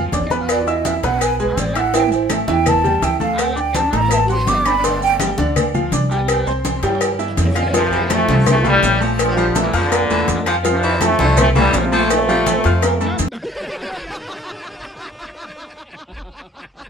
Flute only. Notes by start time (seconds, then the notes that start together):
0.50 D5
0.68 D#5
0.86 E5
1.05 F#5
1.22 G#5
1.41 B4
1.59 D5
1.77 F#5
1.96 G5
2.14 C5
2.32 E5
2.50 G5
2.68 A5
3.04 G5
3.21 F5
3.40 F#5
3.58 G5
3.76 A5
3.94 A#5
4.13 A5
4.30 C6
4.49 D6
4.67 B5
4.85 C6
5.03 G5